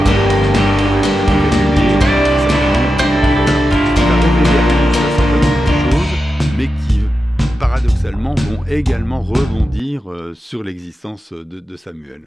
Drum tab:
CC |----------------|----------------|----------------|x---------------|
RD |x-x-x-x-x-x-x-x-|x-x-x-x-x-x-x-x-|x-x-x-x-x-x-x-x-|----------------|
HH |----------------|----------------|----------------|----x---x---x---|
SD |---oo-------o--o|---oo-------o--o|----o-------o---|----o-------o--o|
BD |o---------o---o-|o---------o---o-|o---------o---o-|o-------o---o-o-|

CC |----------------|
RD |----------------|
HH |x---x---x---x---|
SD |----o-------o---|
BD |o-------o---o-o-|